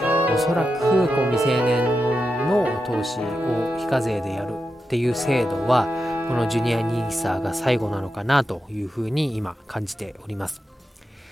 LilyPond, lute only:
\new Staff \with { instrumentName = "Lute" } { \clef bass \time 6/8 \key e \major \tempo 4. = 66 << { <gis b e'>2. | <a b dis'>2. | <gis b e'>2. | <e gis b e' b'>2.~ |
<e gis b e' b'>2. | } \\ { e8 dis8 cis8 b,8 cis8 dis8 | b,2. | e2~ e8 r8 | r2. |
r2. | } >> }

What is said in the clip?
おそらくこう未成年の投資を非課税でやるっていう制度は、このジュニア NISA が最後なのかなというふうに今感じております。